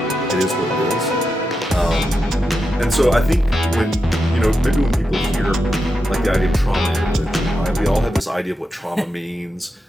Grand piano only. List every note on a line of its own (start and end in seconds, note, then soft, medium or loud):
0.10 0.29 B3 medium
0.10 0.29 B4 loud
0.30 0.49 B3 medium
0.30 0.49 B4 loud
0.50 0.69 B3 medium
0.50 0.69 B4 loud
0.71 0.89 B3 medium
0.71 0.89 B4 loud
0.91 1.09 B3 medium
0.91 1.09 B4 loud
1.11 1.29 B3 medium
1.11 1.29 B4 loud
8.16 8.20 E4 medium
8.16 8.20 E5 loud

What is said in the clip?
It is what it is. Um, and so I think when, you know, maybe when people hear like the idea of trauma intervention, right? We all have this idea of what trauma means.